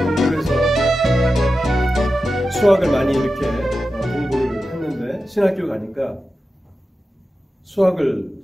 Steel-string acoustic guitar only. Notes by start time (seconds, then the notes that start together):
0.17 C#3 E3 A#3 C#4 F#4
0.46 E3 B3 D4 G#4
0.76 E3 B3 D4 G#4
1.05 E3 B3 D4 G#4
1.36 E3 B3 D4 G#4
1.64 B2 F#3 A3 D4 F#4
1.95 B2 F#3 A3 D4 F#4
2.25 B2 E3 B3 C#4 F#4
2.54 B2 E3 B3 C#4 F#4
2.84 E3 A3 D4 E4 A4
3.13 E3 A3 D4 E4 A4
3.43 D3 F3 A#3 D4 G#4
3.71 D3 F3 A#3 D4 G#4
4.02 B2 F#3 A3 D4 F#4
4.31 B2 F#3 A3 D4 F#4
4.62 B2 E3 B3 C#4 F#4
4.90 B2 E3 B3 C#4 F#4
5.20 E3 A3 D4 E4 A4
5.50 E3 A3 D4 E4 A4
5.80 D3 F3 A#3 D4 G#4
6.10 D3 F3 A#3 D4 G#4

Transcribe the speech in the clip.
공부를 해서 수학을 많이 이렇게 어, 공부를 했는데 신학교 가니까 수학을